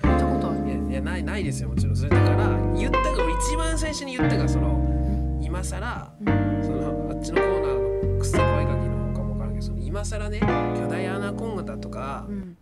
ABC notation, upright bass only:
X:1
M:4/4
L:1/8
Q:"Swing" 1/4=58
K:Cm
V:1 name="Upright bass" clef=bass
D,,2- (3D,, C,, ^F,,, G,,,3 z | C,,3 z G,,,3 ^F,,, | F,,,4 B,,,4 |]